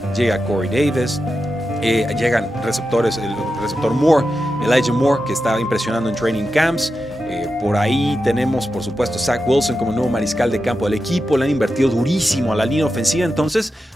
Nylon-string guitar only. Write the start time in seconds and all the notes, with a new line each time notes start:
0.03 G2
0.45 F3
0.85 D3
1.27 B3
1.69 D3
2.12 B3
2.54 C3
2.95 D#3
3.37 D#3 C4
3.77 D3
4.18 F3
4.59 F3 B3
5.03 C3
5.46 G3
5.89 C4
6.31 D#4
6.76 C4
7.20 D#4
7.65 G#2
8.06 G#3
8.52 G#3 C4
8.98 F2
9.47 G#3
9.98 G#3 D4
10.50 G2
11.09 C4
11.69 C4 D#4
12.30 G2
12.84 B3
13.36 B3 D4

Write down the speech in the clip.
Llega Corey Davis, eh, llegan receptores, el receptor Moore, Elijah Moore, que está impresionando en training camps. Eh, por ahí tenemos, por supuesto, Zach Wilson como nuevo mariscal de campo del equipo. Le han invertido durísimo a la línea ofensiva. Entonces,